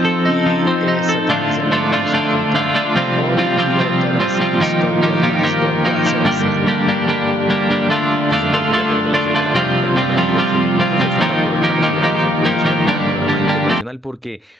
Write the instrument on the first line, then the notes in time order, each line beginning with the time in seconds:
clean electric guitar
Already playing: F3 C4 D#4
0.05 A4
0.25 D#4
0.46 F3
0.67 C4
0.88 D#4
1.09 A4
1.29 D3 A3 D4 F4
1.71 D3 A3 D4 F4
1.92 D3 A3 D4 F4
2.13 D3 A3 D4 F4
2.54 D3 A3 D4 F4
2.75 D3 A3 D4 F4
2.95 C3 F3 G3 C4 F4
3.37 C3 F3 G3 C4 F4
3.57 C3 F3 G3 C4 F4
3.79 C3 F3 G3 C4 F4
4.20 C3 F3 G3 C4 F4
4.40 C3 F3 G3 C4 F4
4.60 D#3 F3 A#3 D#4 G4
5.01 D#3 F3 A#3 D#4 G4
5.22 D#3 F3 A#3 D#4 G4
5.43 D#3 F3 A#3 D#4 G4
5.84 D#3 F3 A#3 D#4 G4
6.05 D#3 F3 A#3 D#4 G4
6.25 G2 D3 G3 A#3 D4 G4
6.66 G2 D3 G3 A#3 D4 G4
6.87 G2 D3 G3 A#3 D4 G4
7.07 G2 D3 G3 A#3 D4 G4
7.49 G2 D3 G3 A#3 D4 G4
7.70 G2 D3 G3 A#3 D4 G4
7.90 D3 A3 D4 F4
8.31 D3 A3 D4 F4
8.53 D3 A3 D4 F4
8.73 D3 A3 D4 F4
9.13 D3 A3 D4 F4
9.34 D3 A3 D4 F4
9.54 C3 F3 G3 C4 F4
9.96 C3 F3 G3 C4 F4
10.17 C3 F3 G3 C4 F4
10.37 C3 F3 G3 C4 F4
10.79 C3 F3 G3 C4 F4
10.99 C3 F3 G3 C4 F4
11.20 D#3 F3 A#3 D#4 G4
11.62 D#3 F3 A#3 D#4 G4
11.82 D#3 F3 A#3 D#4 G4
12.02 D#3 F3 A#3 D#4 G4
12.44 D#3 F3 A#3 D#4 G4
12.64 D#3 F3 A#3 D#4 G4
12.87 G2 D3 G3 A#3 D4 G4
13.27 G2 D3 G3 A#3 D4 G4
13.47 G2 D3 G3 A#3 D4 G4
13.69 F3 A3 C4 G4